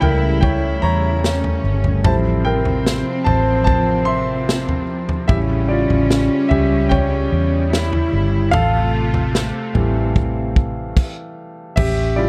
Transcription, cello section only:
0.00 1.20 E4 loud
1.24 2.05 C#4 loud
2.05 5.29 C4 loud
5.29 7.68 C#4 loud
7.73 8.53 E4 medium
8.53 9.34 F4 medium
9.35 10.97 C4 medium
11.78 12.28 C#4 loud

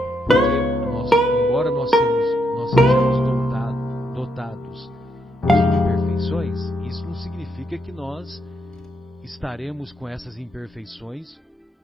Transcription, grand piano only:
0.00 0.25 F2 soft
0.00 0.26 F3 soft
0.00 0.28 G#3 soft
0.00 0.28 D#4 soft
0.00 0.30 G5 soft
0.29 2.75 C#2 soft
0.29 2.75 C#3 soft
0.29 2.75 B3 soft
0.29 2.75 D#4 soft
0.29 2.75 F4 soft
2.72 5.47 C2 soft
2.72 5.44 C3 soft
2.72 5.49 A#3 soft
2.72 5.49 E4 soft
2.78 5.50 G4 medium
5.43 8.69 F2 medium
5.43 8.72 C3 soft
5.49 8.75 G#3 soft
5.49 8.78 D#4 soft
5.55 8.81 G4 medium

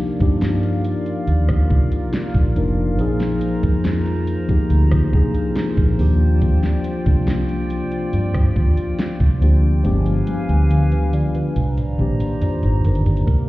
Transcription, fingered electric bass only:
0.21 0.93 G2 medium
1.28 1.64 D#2 loud
1.70 1.88 C2 medium
2.35 2.53 A#1 medium
2.56 2.99 F1 medium
2.99 3.35 A#1 loud
3.63 4.36 F2 medium
4.70 5.07 D2 loud
5.13 5.31 C2 medium
5.77 5.95 A#1 medium
5.99 6.71 D#2 medium
7.06 7.79 C2 medium
8.13 8.49 G2 medium
8.56 8.74 D#2 medium
9.20 9.42 C2 medium
9.42 9.86 D2 loud
9.85 10.21 G1 loud
10.49 11.21 D2 medium
11.56 11.92 C2 loud
11.99 12.17 A#1 medium
12.63 12.81 G#1 medium
12.85 13.21 G1 medium
13.28 13.49 C2 loud

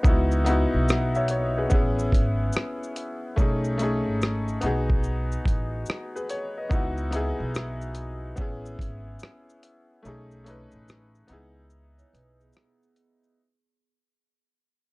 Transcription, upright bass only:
0.05 0.64 C#2 loud
0.74 1.68 B1 medium
1.72 2.07 A1 medium
2.13 2.49 G#1 medium
3.38 4.07 B1 loud
4.07 4.55 G#1 medium
4.63 5.35 B1 medium
5.46 5.82 A1 medium
6.71 7.30 C#2 medium
7.40 8.34 B1 medium
8.38 8.74 A1 medium
8.79 9.15 G#1 medium
10.05 10.64 B1 loud
10.73 11.22 A1 medium
11.30 12.01 C#2 loud
12.13 12.49 B1 medium

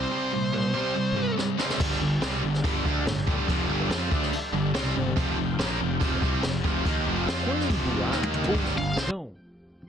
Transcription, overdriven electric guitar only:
0.00 0.10 C4 medium
0.11 0.31 C3 medium
0.11 0.31 G3 medium
0.11 0.31 C4 loud
0.32 0.51 C3 medium
0.32 0.51 G3 medium
0.53 0.72 C3 medium
0.53 0.72 G3 medium
0.73 0.94 C3 medium
0.73 0.94 G3 medium
0.73 0.94 C4 medium
0.95 1.14 C3 medium
0.95 1.15 G3 medium
1.16 1.35 C3 medium
1.16 1.35 G3 medium
1.38 1.56 C3 medium
1.38 1.57 G3 medium
1.58 1.78 C3 medium
1.58 1.78 G3 medium
1.58 1.79 C4 medium
1.79 1.99 G2 loud
1.79 2.00 D3 medium
1.79 2.00 G3 loud
2.00 2.17 G2 medium
2.00 2.18 D3 medium
2.22 2.42 C3 medium
2.22 2.42 G3 medium
2.22 2.43 C4 medium
2.43 2.60 G2 medium
2.43 2.60 D3 medium
2.64 2.84 G2 medium
2.64 2.83 D3 medium
2.64 2.84 G3 loud
2.84 3.05 D3 medium
2.84 3.05 A3 medium
2.84 3.06 D4 loud
3.06 3.23 G2 medium
3.06 3.23 D3 medium
3.27 3.46 G2 medium
3.27 3.47 D3 medium
3.27 3.48 G3 loud
3.47 3.67 F2 loud
3.47 3.68 C3 loud
3.47 3.68 F3 loud
3.68 3.89 G2 medium
3.68 3.89 D3 medium
3.68 3.89 G3 medium
3.89 4.10 F3 medium
3.89 4.10 C4 medium
3.89 4.11 F4 medium
4.10 4.31 D3 medium
4.10 4.31 A3 medium
4.10 4.32 D4 loud
4.53 4.70 G2 medium
4.53 4.70 D3 medium
4.74 4.94 C3 medium
4.74 4.95 G3 loud
4.74 4.95 C4 loud
4.95 5.12 G2 medium
4.95 5.12 D3 medium
5.16 5.37 F2 loud
5.16 5.37 C3 loud
5.16 5.37 F3 loud
5.38 5.55 F2 medium
5.38 5.55 C3 medium
5.59 5.79 A#2 medium
5.59 5.79 F3 loud
5.59 5.80 A#3 loud
5.79 5.96 F2 medium
5.79 5.96 C3 medium
6.00 6.21 F2 medium
6.00 6.21 C3 loud
6.00 6.22 F3 medium
6.22 6.42 C3 loud
6.22 6.43 G3 medium
6.22 6.43 C4 loud
6.43 6.60 F2 medium
6.43 6.60 C3 medium
6.64 6.85 F2 medium
6.64 6.85 C3 medium
6.64 6.85 F3 loud
6.85 7.06 D#3 medium
6.85 7.06 A#3 loud
6.85 7.06 D#4 loud
7.06 7.27 F2 medium
7.06 7.26 C3 loud
7.06 7.25 F3 loud
7.27 7.69 F3 medium
7.27 7.69 C4 loud
7.27 7.70 F4 medium
7.69 8.11 F2 medium
7.69 8.11 C3 loud
7.69 8.12 F3 medium
8.11 8.54 D#3 medium
8.11 8.54 A#3 medium
8.11 8.54 D#4 medium
8.53 8.74 G2 medium
8.53 8.74 D3 loud
8.53 8.75 G3 loud
8.75 8.92 G2 medium
8.75 8.92 D3 medium
8.97 9.11 C3 medium
8.97 9.11 G3 medium
8.97 9.11 C4 medium

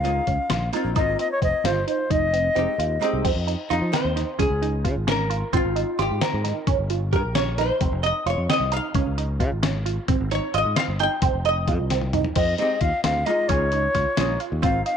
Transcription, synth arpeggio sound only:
0.04 0.19 C#4 medium
0.27 0.42 C#4 medium
0.50 0.65 F4 medium
0.73 0.88 D#4 medium
0.96 1.11 D#4 medium
1.19 1.34 C4 medium
1.42 1.56 C4 medium
1.65 1.79 F4 medium
1.87 2.02 D#4 medium
2.10 2.25 D#4 medium
2.33 2.48 C4 medium
2.56 2.70 C4 medium
2.79 2.93 F4 medium
3.02 3.16 D#4 medium
3.25 3.39 C4 medium
3.47 3.62 D#4 medium
3.70 3.85 F4 medium
3.93 4.08 C4 medium
4.16 4.30 D#4 medium
4.39 4.53 C#4 medium
4.62 4.76 D#4 medium
4.84 4.99 F4 medium
5.07 5.22 C#4 medium
5.30 5.44 F4 medium
5.53 5.67 C4 loud
5.76 5.90 D#4 medium
5.99 6.13 F4 medium
6.21 6.36 C4 medium
6.44 6.58 D#4 medium
6.67 6.81 C#4 loud
6.90 7.04 F4 medium
7.13 7.27 G4 medium
7.36 7.50 C#4 medium
7.59 7.73 D#4 medium
7.81 7.95 C4 medium
8.04 8.18 D#4 medium
8.26 8.41 F4 medium
8.49 8.63 C4 medium
8.72 8.86 D#4 medium
8.95 9.09 C#4 medium
9.18 9.32 D#4 medium
9.40 9.54 F4 medium
9.63 9.77 C#4 medium
9.86 10.00 F4 medium
10.08 10.23 C4 loud
10.32 10.46 D#4 medium
10.54 10.68 F4 medium
10.77 10.91 C4 medium
11.00 11.14 D#4 medium
11.23 11.37 C4 loud
11.45 11.59 D#4 medium
11.68 11.82 F4 medium
11.91 12.05 C4 medium
12.14 12.28 D#4 medium
12.36 12.50 C4 medium
12.59 12.73 D#4 medium
12.81 12.95 F4 medium
13.04 13.19 C4 medium
13.27 13.41 D#4 medium
13.49 13.64 C#4 loud
13.73 13.87 D#4 medium
13.95 14.09 F4 medium
14.17 14.32 C#4 medium
14.40 14.54 F4 medium
14.63 14.77 C4 medium
14.86 14.96 D#4 medium

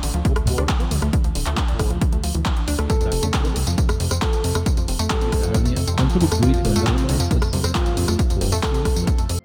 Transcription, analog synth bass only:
0.03 0.11 A1 loud
0.14 0.22 D2 medium
0.36 0.44 D2 medium
0.47 0.56 D2 loud
0.58 0.67 D2 medium
0.91 1.00 D2 medium
1.02 1.11 D2 medium
1.24 1.33 D2 medium
1.35 1.44 D1 loud
1.46 1.55 D2 medium
1.79 1.88 A1 loud
1.90 1.99 D2 medium
2.13 2.21 D2 medium
2.24 2.32 D2 medium
2.35 2.43 D2 medium
2.68 2.76 D2 medium
2.79 2.87 D2 medium
3.01 3.09 F2 medium
3.12 3.20 F1 loud
3.23 3.31 F2 medium
3.56 3.64 C2 loud
3.67 3.75 F2 medium
3.89 3.97 F2 medium
4.00 4.08 F2 medium
4.11 4.19 F2 medium
4.44 4.53 F2 medium
4.55 4.64 F2 medium
4.77 4.86 F2 medium
4.88 4.97 F1 loud
4.99 5.08 F2 medium
5.32 5.41 C2 loud
5.43 5.52 F2 medium
5.65 5.74 F2 medium
5.76 5.85 F2 loud
5.87 5.96 F2 medium
6.21 6.29 F2 medium
6.32 6.40 F2 medium
6.54 6.62 F2 medium
6.65 6.73 F1 loud
6.76 6.84 F2 medium
7.09 7.17 C2 loud
7.20 7.28 F2 medium
7.42 7.50 F2 medium
7.53 7.61 F2 medium
7.64 7.72 F2 medium
7.97 8.06 F2 medium
8.08 8.17 F2 medium
8.30 8.39 F2 medium
8.41 8.50 F1 medium
8.52 8.61 F2 medium
8.85 8.94 C2 medium
8.96 9.05 F2 medium
9.18 9.27 F2 medium
9.29 9.38 F2 medium

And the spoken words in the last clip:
o porco não. O porco, ele está comprometido, né? Ele a dá, galinha contribui também, mas assim, é, o porco tá,